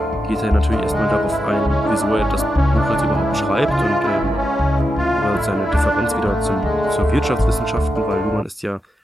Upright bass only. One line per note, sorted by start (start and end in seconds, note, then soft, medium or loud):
0.13 0.36 A1 medium
0.51 0.74 D2 loud
0.90 1.12 C#2 medium
1.27 1.39 G#1 medium
1.65 1.76 C#2 loud
2.18 2.40 G#1 medium
2.55 2.78 C#2 loud
2.93 3.16 C#2 medium
3.31 3.43 G#1 medium
3.68 3.80 C#2 loud
4.20 4.43 G#1 medium
4.59 4.82 C#2 loud
4.96 5.19 D2 medium
5.35 5.47 A1 medium
5.73 5.84 D2 loud
6.25 6.48 A1 medium
6.63 6.85 D2 loud
7.01 7.24 D2 medium
7.39 7.51 A1 loud
7.77 7.88 D2 loud
8.29 8.43 A1 medium